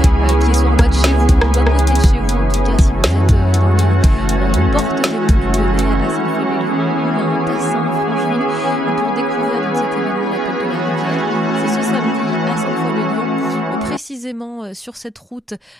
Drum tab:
HH |x-----x-----x-----x-----x-----x-----x-----x-x-x-|x-----x-----x-----x-----x-----x-----x-----x-----|x-----x-----x-----x-----x-----x-----x-----x-----|------------------------------------------------|
SD |------------------r-----o--------r-----r--------|------------------------o-----------------------|------------------------o-----------------------|------------------------------------------------|
BD |o-----------------o-----------o-----------------|o-----------------o-----------o-----------------|o-----------------------------o-----------------|------------------------------------------------|

HH |------------------------------------------------|------------------------------------------------|------------------------------------------------|
SD |------------------------------------------------|------------------------------------------------|------------------------------------------------|
BD |------------------------------------------------|------------------------------------------------|------------------------------------------------|